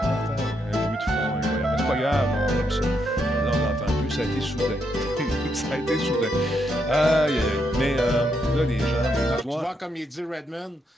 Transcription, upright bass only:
X:1
M:3/4
L:1/8
Q:"Swing" 1/4=171
K:Gmix
V:1 name="Upright bass" clef=bass
A,,,6 | D,,6 | G,,,6 | D,,4 D,,2 |
G,,,6 | D,,6 | G,,,6 | D,,2 A,,,2 B,,,2 |
C,,6 |]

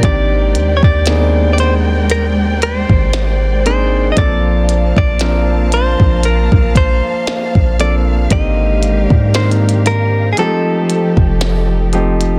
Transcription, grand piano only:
X:1
M:4/4
L:1/8
Q:"Swing 16ths" 1/4=58
K:Bb
V:1 name="Grand piano"
[E,B,CDG] z [E,B,_C=CD_A]3 z2 [E,B,CDA] | [F,B,CDA] z [F,B,CDB]3 z2 [F,B,CDA] | [D,E,B,CG] z [E,B,CDB]2 [F,_A,=A,CEG]2 z [F,A,CEG] |]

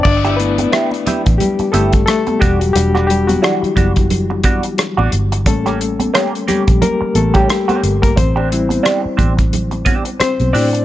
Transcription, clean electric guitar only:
X:1
M:4/4
L:1/16
Q:"Swing 16ths" 1/4=89
K:G
V:1 name="Clean electric guitar"
z [B,EG] z2 [B,EG] z [B,EG] z3 [B,EG] z3 [G,DF] z | z [G,DF] z2 [G,DF] z [G,DF] z3 [G,DF] z2 [G,DF] z2 | z [_B,^CG] z2 [B,CG] z [B,CG] z4 [B,CG] z [B,CG] z2 | z [CDG] z2 [CDG] z [CDG] z3 [CDG] z3 [CDG] z |]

